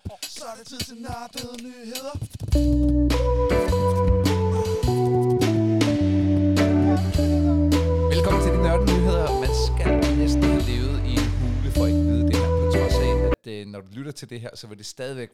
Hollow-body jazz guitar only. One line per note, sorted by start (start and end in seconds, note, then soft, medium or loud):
3.50 3.67 F#3 medium
3.50 3.67 A3 medium
3.50 3.67 D4 medium
6.58 6.93 F#3 medium
6.58 6.94 A3 medium
6.58 6.94 D4 medium
8.31 8.66 E3 medium
8.31 8.66 B3 medium
8.31 8.67 D4 medium
8.31 8.67 G4 medium
9.85 10.01 F#3 medium
9.85 10.02 A3 medium
9.85 10.02 D4 soft
10.42 10.59 F#3 medium
10.42 10.59 A3 medium
10.42 10.59 D4 medium
12.73 13.27 E3 medium
12.73 13.27 B3 medium
12.73 13.27 D4 medium
12.73 13.28 G4 medium